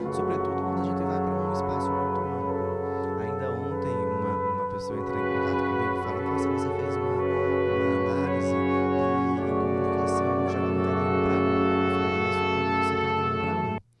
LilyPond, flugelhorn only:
\new Staff \with { instrumentName = "Flugelhorn" } { \time 4/4 \key fis \minor \tempo 4 = 53 fis'4 b'4 a'4 b'4 | fis'4 fis'2 fis'4 | fis'4 fis'2~ fis'8. r16 | }